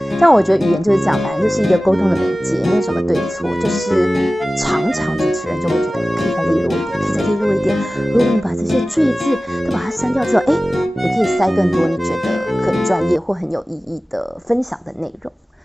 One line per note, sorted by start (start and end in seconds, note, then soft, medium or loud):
0.00 0.19 C#2 medium
0.00 0.57 C#5 medium
0.10 0.23 G#3 medium
0.10 0.23 C#4 soft
0.10 0.23 F4 soft
0.35 0.69 G#1 medium
0.61 0.73 G#3 medium
0.61 0.74 C#4 medium
0.61 0.74 F4 medium
0.87 1.21 C#2 medium
0.87 1.41 C#5 medium
1.13 1.25 G#3 medium
1.13 1.25 C#4 medium
1.13 1.25 F4 medium
1.38 1.72 G#1 medium
1.38 1.78 C5 loud
1.64 1.76 G#3 medium
1.64 1.76 C#4 medium
1.64 1.76 F4 medium
1.80 1.88 C5 medium
1.88 2.21 F#2 loud
1.88 2.65 A#4 medium
2.15 2.27 A#3 medium
2.15 2.27 C#4 medium
2.15 2.27 F#4 medium
2.40 2.73 C2 medium
2.64 2.76 A#3 medium
2.64 2.76 C#4 medium
2.64 2.76 F#4 medium
2.64 2.91 A#4 medium
2.88 3.23 F2 loud
2.88 3.00 D#5 loud
3.15 3.26 G#3 medium
3.15 3.27 C#4 medium
3.15 3.27 F4 medium
3.15 3.41 C#5 medium
3.40 3.73 F2 medium
3.40 3.94 B4 medium
3.65 3.77 G#3 medium
3.65 3.77 C#4 medium
3.65 3.77 F4 medium
3.90 4.24 F#2 loud
3.90 4.43 A4 loud
4.15 4.27 A3 medium
4.15 4.27 C#4 medium
4.15 4.28 F#4 medium
4.41 4.75 C#2 medium
4.41 4.94 F5 loud
4.66 4.78 A3 medium
4.66 4.79 C#4 soft
4.66 4.79 F#4 medium
4.90 5.26 D#2 medium
4.90 5.19 D#5 loud
5.18 5.30 A#3 medium
5.18 5.30 D#4 medium
5.18 5.30 F#4 medium
5.18 5.44 C#5 medium
5.43 5.76 F2 medium
5.43 5.71 C5 medium
5.68 5.80 A#3 medium
5.68 5.80 D#4 medium
5.68 5.81 F#4 medium
5.68 5.95 A#4 medium
5.93 6.27 A#1 medium
5.93 6.66 C#5 loud
6.18 6.30 A#3 medium
6.18 6.31 C#4 medium
6.18 6.31 F4 medium
6.44 6.77 F2 loud
6.70 6.82 A#3 medium
6.70 6.81 C#4 medium
6.70 6.82 F4 medium
6.70 6.96 A#4 medium
6.92 7.27 G#1 loud
6.92 7.20 C#5 loud
7.17 7.31 G#3 medium
7.17 7.30 C#4 medium
7.17 7.31 F4 medium
7.17 7.44 A#4 medium
7.41 7.77 G#1 medium
7.41 8.40 C5 medium
7.69 7.81 G#3 medium
7.69 7.81 C4 medium
7.69 7.81 D#4 medium
7.95 8.27 C#2 medium
8.19 8.31 G#3 medium
8.19 8.31 C#4 medium
8.19 8.32 F4 medium
8.45 8.78 F2 medium
8.69 8.82 A3 medium
8.69 8.82 C4 medium
8.69 8.83 F4 medium
8.85 8.94 D#5 medium
8.96 9.13 A#1 medium
8.96 9.45 C#5 loud
9.20 9.32 A#3 medium
9.20 9.32 C#4 soft
9.20 9.33 F4 medium
9.47 9.80 F2 medium
9.47 9.73 C#5 medium
9.71 9.83 A#3 medium
9.71 9.83 C#4 soft
9.71 9.83 F4 medium
9.71 9.95 A4 medium
9.97 10.13 F#1 medium
9.97 10.17 A#4 loud
10.16 10.23 C#5 medium
10.21 10.33 A#3 medium
10.21 10.34 C#4 medium
10.21 10.35 F#4 medium
10.21 10.45 C5 medium
10.47 10.79 F#1 medium
10.47 10.83 A#4 loud
10.73 10.84 A#3 medium
10.73 10.84 C#4 soft
10.73 10.84 F#4 medium
10.95 11.13 C2 loud
10.95 11.21 F#5 loud
11.20 11.34 C4 medium
11.20 11.44 F5 loud
11.24 11.35 D#4 medium
11.24 11.35 F#4 medium
11.46 11.80 F#2 loud
11.46 11.73 D#5 medium
11.72 11.84 C4 medium
11.72 11.84 D#4 soft
11.72 11.84 F#4 medium
11.72 11.95 C#5 medium
11.97 12.14 F2 medium
11.97 12.50 C5 loud
12.23 12.34 A3 medium
12.23 12.35 C4 soft
12.23 12.35 F4 medium
12.46 12.81 C2 medium
12.46 12.99 A4 medium
12.73 12.85 A3 medium
12.73 12.85 C4 soft
12.73 12.85 F4 medium
12.99 13.16 F2 medium
12.99 13.16 C5 medium